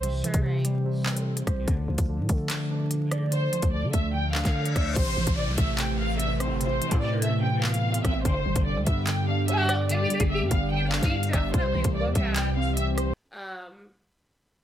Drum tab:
CC |----------------|----------------|----------------|x---------------|
HH |x-xx--x----x-xx-|x--x--x-x---x-x-|x-xx--x----x-xx-|x--x--x-x---x-x-|
CP |----------x-----|--------x-------|----------xx----|--------x-------|
SD |--------------r-|--------------r-|--------------r-|--------------r-|
BD |---o----------o-|o--o--o---------|---o--o----o--o-|o--o--o---------|

CC |----------------|----------------|----------------|----------------|
HH |x-xx--x----x-xx-|x--x--x-x---x-x-|x-xx--x----x-xx-|x--x--x-x---x-x-|
CP |----------x-----|--------x-------|----------xx----|--------x-------|
SD |--------------r-|--------------r-|--------------r-|--------------r-|
BD |---o----------o-|o--o--o---------|---o--o----o--o-|o--o--o---------|